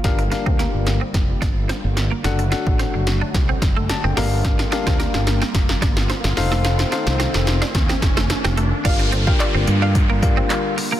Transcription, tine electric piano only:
\new Staff \with { instrumentName = "Tine electric piano" } { \time 4/4 \key g \minor \tempo 4 = 109 << { r1 | r2. a''16 g''16 f''8 | r1 | r1 |
r1 | } \\ { <d' g' bes' f''>16 r16 <d' g' bes' f''>4~ <d' g' bes' f''>16 r2 r16 | <d' fis' a' fis''>16 r16 <d' fis' a' fis''>4~ <d' fis' a' fis''>16 r4. r16 <d' g' bes'>8~ | <d' g' bes'>16 r16 <d' g' bes' f''>4~ <d' g' bes' f''>16 r4. r16 <ees' a' c'' f''>8~ | <ees' a' c'' f''>16 r16 <ees' a' c'' f''>4~ <ees' a' c'' f''>16 r2 r16 |
<d' f' g' bes' f''>8 r16 <d' f' g' bes' g''>4 r8. <d' f' g' bes' f''>4 r8 | } >> }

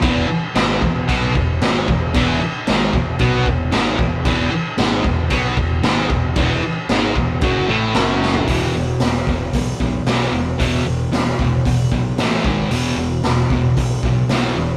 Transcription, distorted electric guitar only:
\new Staff \with { instrumentName = "Distorted electric guitar" } { \clef bass \time 4/4 \key e \major \tempo 4 = 114 <e, e>8 r8 <gis, gis>8 e,8 <b, b>8 e,8 <gis, gis>8 e,8 | <e, e>8 r8 <gis, gis>8 e,8 <b, b>8 e,8 <gis, gis>8 e,8 | <e, e>8 r8 <gis, gis>8 e,8 <b, b>8 e,8 <gis, gis>8 e,8 | <e, e>8 r8 <gis, gis>8 e,8 <fis, fis>8 <a, a>8 <fis, fis>4 |
<e, b, e>8 <e, b,>8 <e, b,>8 <e, b,>8 <e, b,>8 <e, b,>8 <e, b, e>8 <e, b,>8 | <e, b, e>8 <e, b,>8 <e, b,>8 <e, b,>8 <e, b,>8 <e, b,>8 <a, e a>8 <gis, dis gis>8 | <e, b, e>8 <e, b,>8 <e, b,>8 <e, b,>8 <e, b,>8 <e, b,>8 <e, b, e>8 <e, b,>8 | }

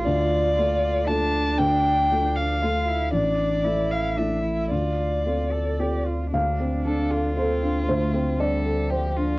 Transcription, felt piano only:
\new Staff \with { instrumentName = "Felt piano" } { \time 3/4 \key d \minor \tempo 4 = 116 << { r2. | r2. | r2. | r2. |
f''2 a'4 | c''4 d''4. r8 | } \\ { d,4 <a f' a'>4 <a f' a'>4 | d,4 <a f' a'>4 <a f' a'>4 | a,,4 <a e' a'>4 <a e' a'>4 | d,4 <c' f' a'>4 <c' f' a'>4 |
d,8 c'8 d'8 a'8 c''8 d'8 | d,8 c'8 d'8 a'8 c''8 d'8 | } >> }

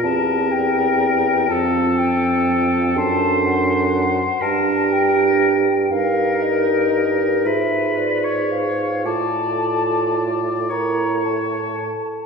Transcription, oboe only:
\new Staff \with { instrumentName = "Oboe" } { \time 6/8 \key d \minor \tempo 4. = 39 bes'4. a'4. | c''4. bes'4. | bes'4. b'8. cis''8. | d''4. cis''4~ cis''16 r16 | }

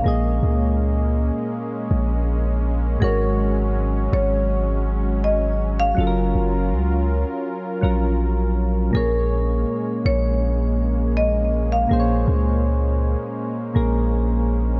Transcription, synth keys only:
\new Staff \with { instrumentName = "Synth keys" } { \time 4/4 \key bes \minor \tempo 4 = 81 <bes, bes aes' ees''>1 | <aes, aes ges' des''>1 | <ges des' f' a' bes'>2~ <ges des' f' a' bes'>8 <ges des' f' bes'>4. | <bes, bes aes' des''>1 |
<bes, bes aes' c'' des''>2~ <bes, bes aes' c'' des''>8 <bes, bes aes' bes'>4. | }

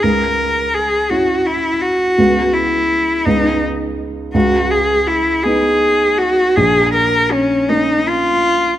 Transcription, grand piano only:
\new Staff \with { instrumentName = "Grand piano" } { \time 6/8 \key b \major \tempo 4. = 54 cis,4. <cis' e'>4. | <cis, b fis'>4. <cis, b dis'>4. | cis,4. <b dis'>4. | ais,,4. <ais cis'>4. | }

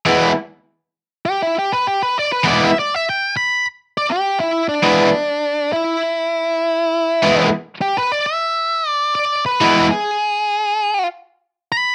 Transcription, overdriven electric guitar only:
\new Staff \with { instrumentName = "Overdriven electric guitar" } { \time 4/4 \key e \mixolydian \tempo 4 = 100 <e gis b e'>8 r2. r8 | <e gis b e'>8 r2. r8 | <e gis b e'>8 r2. r8 | <e gis b e'>8 r2. r8 |
<e gis b e'>8 r2. r8 | }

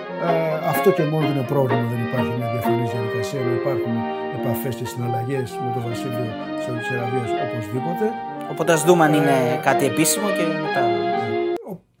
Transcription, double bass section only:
\new Staff \with { instrumentName = "Double bass section" } { \clef bass \time 2/4 \key des \lydian \tempo 4 = 125 f,4 f,4 | \key ees \major aes,,4 bes,,4 | ees,4 d,4 | c,4 aes,,4 |
bes,,4 bes,,8 r8 | ees,4 f,,4 | g,,2 | c,4 aes,,4 |
bes,,4. r8 | ees,4 f,,4 | g,,2 | c,4 bes,,4 | }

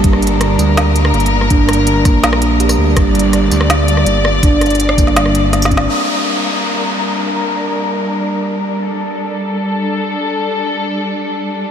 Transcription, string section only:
\new Staff \with { instrumentName = "String section" } { \time 4/4 \key g \minor \tempo 4 = 164 << { bes'1~ | bes'1 | d''1~ | d''1 |
bes'1~ | bes'1 | a'1~ | a'1 | } \\ { <g d'>1~ | <g d'>1~ | <g d'>1~ | <g d'>1 |
<g d'>1~ | <g d'>1~ | <g d'>1~ | <g d'>1 | } >> }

